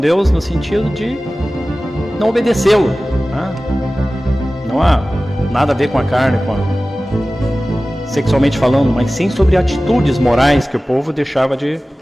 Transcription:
0.24 double bass section D2, tuba D2, cello section D3, viola section A3, french horn section C4 F4, violin section C5 F5, taiko
0.53 double bass section D2, tuba D2, cello section D3, viola section D4
0.67 cello section D3, viola section C4
0.82 double bass section D2, tuba D2, cello section D3, viola section A3
1.25 cello section D3, viola section C4
1.39 double bass section D2, tuba D2, cello section D3, viola section A3
1.53 cello section D3, viola section C4
1.67 double bass section D2, tuba D2, cello section D3, viola section D4
1.81 cello section D3, viola section C4
1.96 double bass section D2, tuba D2, cello section D3, viola section A3
2.10 cello section D3, viola section C4
2.39 cello section D3, viola section C4
2.53 double bass section C2, tuba C2, cello section C3, viola section G3, french horn section E4, violin section E5
2.82 double bass section C2, tuba C2, cello section C3, viola section D4
2.96 cello section C3, viola section C4
3.10 double bass section C2, tuba C2, cello section C3, viola section G3
3.54 cello section C3, viola section C4
3.68 double bass section C2, tuba C2, cello section C3, viola section G3
3.82 cello section C3, viola section C4
3.96 double bass section C2, tuba C2, cello section C3, viola section D4
4.11 cello section C3, viola section C4
4.25 tuba C2, double bass section C2, cello section C3, viola section G3
4.40 cello section C3, viola section C4
4.68 cello section C3, viola section C4
4.82 tuba G1, double bass section G1, cello section G2, viola section G3, french horn section B3 D4, violin section B4 G5, taiko
5.10 double bass section G1, tuba G1, cello section G2, viola section D4
5.25 cello section G2, viola section B3
5.38 tuba G1, double bass section G1, cello section G2, viola section G3
5.81 cello section G2, viola section B3
5.96 double bass section G1, tuba G1, cello section G2, viola section G3
6.10 cello section G2, viola section B3
6.25 double bass section G1, tuba G1, cello section G2, viola section D4
6.39 cello section G2, viola section B3
6.53 tuba G1, double bass section G1, cello section G2, viola section G3
6.67 cello section G2, viola section B3
6.96 cello section G2, viola section B3
7.10 tuba A1, double bass section A1, cello section A2, viola section A3, french horn section C#4, violin section E5
7.39 double bass section A1, tuba A1, cello section A2, viola section C#4
7.52 cello section A2, viola section B3
7.67 tuba A1, double bass section A1, cello section A2, viola section A3
8.10 cello section A2, viola section B3
8.24 tuba A1, double bass section A1, cello section A2, viola section A3
8.39 cello section A2, viola section B3
8.53 tuba A1, double bass section A1, cello section A2, viola section C#4
8.68 cello section A2, viola section B3
8.82 tuba A1, double bass section A1, cello section A2, viola section A3
8.97 cello section A2, viola section B3
9.25 cello section A2, viola section B3
9.40 tuba D2, double bass section D2, cello section D3, viola section A3, french horn section C4 F4, violin section C5 F5, taiko
9.68 tuba D2, double bass section D2, cello section D3, viola section D4
9.83 cello section D3, viola section C4
9.97 tuba D2, double bass section D2, cello section D3, viola section A3
10.27 taiko
10.40 cello section D3, viola section C4
10.54 double bass section D2, tuba D2, cello section D3, viola section A3

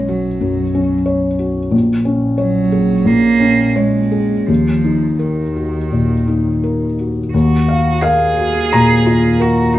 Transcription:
Already playing: felt piano B1 C#4 F#4 C#5, double bass B1, cello G#3
0.08 cello F#3, felt piano F#4
0.41 felt piano F#2
0.75 felt piano C#4
1.06 felt piano C#5
1.39 felt piano F#4
1.71 felt piano A#1, double bass A#1
2.05 felt piano C#4
2.38 cello F#3, felt piano C#5
2.72 felt piano G#4
3.05 felt piano A#1, cello A#3
3.40 felt piano C#4
3.75 cello G#3, felt piano C#5
4.12 felt piano G#4
4.47 double bass D#2, felt piano D#2, cello F3
4.84 felt piano D#4
5.19 cello D#3, felt piano A#4
5.56 felt piano F#4
5.92 felt piano A#2
6.28 felt piano D#4
6.64 felt piano A#4
6.99 felt piano F#4
7.32 double bass D#2, felt piano D#2, cello F#4
7.68 felt piano F5
8.01 cello G#4, felt piano A#4 F5
8.38 felt piano F#4
8.73 felt piano A#2 A#5
9.06 felt piano F4
9.39 cello F#4, felt piano A#4
9.73 cello D#4, felt piano F#4

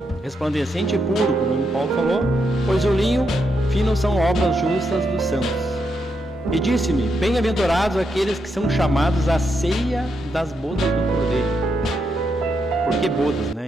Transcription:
Already playing: upright piano E3 G3 A#3 C#4 E4 G4 A#4
0.09 upright bass F2, brush sweep
0.78 upright piano F3 G#3
0.86 upright piano C4 D#4
1.15 brush sweep, snare, hi-hat pedal
1.20 upright piano C4 G4 G#4 C5
1.90 upright piano A#3 A#4
2.21 upright bass C2, upright piano C4 F4, brush sweep
2.76 upright piano D#5
3.04 upright piano D5
3.28 upright bass C2, upright piano C5, brush sweep, snare, hi-hat pedal
3.57 upright piano G#4
3.81 upright piano G4
4.08 upright piano F4
4.30 upright piano F3 A3
4.35 upright bass D2, upright piano C4, brush sweep, snare
4.40 upright piano E4 F5
4.66 upright piano E5
4.92 upright piano D5
5.19 upright piano C5
5.42 upright piano B4, brush sweep, snare, hi-hat pedal
6.45 upright bass C#2, upright piano G3 G#3 B3, brush sweep
6.50 upright piano F4
7.56 brush sweep, snare, hi-hat pedal
8.28 snare
8.60 upright bass C2, upright piano G3 A3 D4 E4, brush sweep
9.71 brush sweep, snare, hi-hat pedal
10.71 upright piano G3
10.75 upright bass A1, upright piano A#3 C#4, brush sweep, snare
10.82 upright piano E4 C#5
11.09 upright piano B4
11.33 upright piano A4
11.62 upright piano G#4
11.83 upright bass D#2, brush sweep, snare, hi-hat pedal
11.91 upright piano G4
12.17 upright piano B4
12.41 upright piano E5
12.71 upright piano F5
12.88 upright bass D2, upright piano F3 G#3 C4, brush sweep, snare
12.93 upright piano D4

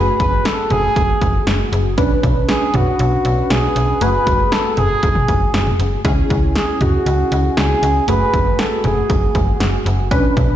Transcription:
Already playing: fm bass F#1, analog polysynth A3 F#4 G#4, analog synth lead B4
0.20 fm bass F#1, analog synth lead B4, kick, closed hi-hat
0.45 analog synth lead A4, snare, closed hi-hat
0.70 fm bass F#1, analog synth lead G#4, closed hi-hat, mid tom
0.96 fm bass F#1, kick, closed hi-hat
1.22 fm bass F#1, kick, closed hi-hat
1.47 fm bass F#1, snare, closed hi-hat
1.72 fm bass F#1, closed hi-hat
1.98 fm bass B1, analog polysynth C#4 D4 B4, kick, closed hi-hat
2.23 fm bass B1, kick, closed hi-hat
2.49 analog synth lead G#4, snare, closed hi-hat
2.74 fm bass B1, analog synth lead F#4, closed hi-hat, mid tom
2.99 fm bass B1, closed hi-hat
3.25 fm bass B1, closed hi-hat
3.50 fm bass B1, analog synth lead G#4, snare, closed hi-hat
3.76 fm bass B1, closed hi-hat
4.01 fm bass F#1, analog polysynth A3 F#4 G#4, analog synth lead B4, closed hi-hat
4.27 fm bass F#1, kick, closed hi-hat
4.52 analog synth lead A4, snare, closed hi-hat
4.77 fm bass F#1, analog synth lead G#4, closed hi-hat, mid tom
5.03 fm bass F#1, kick, closed hi-hat
5.15 mid tom
5.28 fm bass F#1, kick, closed hi-hat
5.54 fm bass F#1, snare, closed hi-hat
5.67 mid tom
5.79 fm bass F#1, closed hi-hat
6.05 fm bass C#2, analog polysynth C#4 E4 G#4, kick, closed hi-hat
6.30 fm bass C#2, kick, closed hi-hat
6.55 analog synth lead G#4, snare, closed hi-hat
6.81 fm bass C#2, analog synth lead F#4, closed hi-hat, mid tom
7.06 fm bass C#2, closed hi-hat
7.32 fm bass C#2, closed hi-hat
7.57 fm bass C#2, analog synth lead G#4, snare, closed hi-hat
7.83 fm bass C#2, closed hi-hat
8.08 fm bass F#1, analog polysynth A3 F#4 G#4, analog synth lead B4, closed hi-hat
8.34 fm bass F#1, kick, closed hi-hat
8.59 analog synth lead A4, snare, closed hi-hat
8.84 fm bass F#1, analog synth lead G#4, closed hi-hat, mid tom
9.10 fm bass F#1, kick, closed hi-hat
9.35 fm bass F#1, kick, closed hi-hat
9.60 fm bass F#1, snare, closed hi-hat
9.86 fm bass F#1, closed hi-hat
10.11 fm bass B1, analog polysynth C#4 D4 B4, kick, closed hi-hat
10.37 fm bass B1, kick, closed hi-hat

